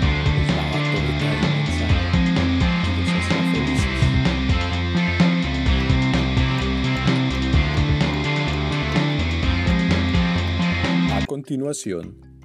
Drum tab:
HH |x-x-x-xxx-x-x-xx|x-xxx-x-x-x-x-xx|x-x-x-xxx-x-x-xx|x-xxx-x-x-x-x-xx|
SD |----o-------o---|----o-------o---|----o-------o---|----o--o----o---|
BD |o-oo------------|o-o---o---------|o-oo--o---------|o-o---o---------|

HH |x-x-x-xxx-x-x-xx|x-xxx-x-x-x-x-xx|
SD |----o--o----o---|----o-------o---|
BD |o-oo------------|o-o---o---------|